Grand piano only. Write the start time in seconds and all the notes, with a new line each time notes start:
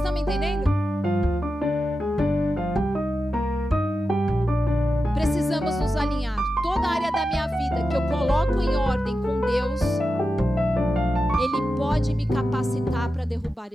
Already playing: D4 D5 D6
0.27 G3 G4 G5
0.65 D4 D5 D6
1.04 F3 F4 F5
1.42 D4 D5 D6
1.61 D3 D4 D5
2.00 G#3 G#4 G#5
2.19 D3 D4 D5
2.56 F3 F4 F5
2.76 G3 G4 G5
2.95 D#4 D#5 D#6
3.33 A#3 A#4 A#5
3.71 D#4 D#5 D#6
4.10 G3 G4 G5
4.47 D4 D5 D6
4.66 D3 D4 D5
5.04 G#3 G#4 G#5
5.23 D3 D4 D5
5.61 F#3 F#4 F#5
5.80 A3 A4 A5
5.99 D4 D5 D6
6.38 D6
6.57 C6
6.75 A3 B3 E4 A#5
6.96 B5
7.14 G5
7.34 E5
7.52 F#5
7.71 F3 C4 E4 F5
7.91 E5
8.11 D5
8.29 C5
8.48 G#3 B3 F4 B4
8.67 C5
8.86 B4
9.05 G#4
9.24 A4
9.43 B4
9.62 C5
9.81 E3 A3 D4 D5
10.00 E5
10.15 F#4
10.19 G4
10.38 C5
10.57 E5
10.76 F3 A3 D4 D5
10.96 F5
11.15 A5
11.29 C#6
11.34 D6
11.53 D3 G#3 C4 C6
12.29 C3 G3 B3
12.86 C3 G3 B3